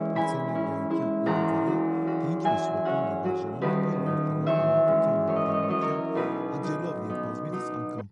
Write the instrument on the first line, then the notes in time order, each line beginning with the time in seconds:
harp
Already playing: E1 E2 G#3 C#4 E4 G#4 C#5 E5
0.15 G#3 E4 G#5 B5
0.55 C#4 E4
0.90 G#3 E4
1.26 E1 E2 F#5 A#5
1.67 F#3 F#4
2.06 C#4 F#4
2.44 F#3 F#4 E5 G#5
2.85 C#4 F#4 C#5 F#5
3.25 F#3 F#4
3.61 D#1 D#2 F#4 B4
4.05 F#3 D#4
4.46 E2 C#5 E5
4.87 G#3 C#4
5.28 F#2 C#5
5.36 D#5
5.47 C#5
5.54 D#5
5.62 C#5
5.69 F#3 E4 D#5
5.81 A#4 C#5
6.15 B1 B2 F#4 B4
6.63 F#3 D#4
7.09 B3 D#4
7.52 F#3 D#4
7.98 B3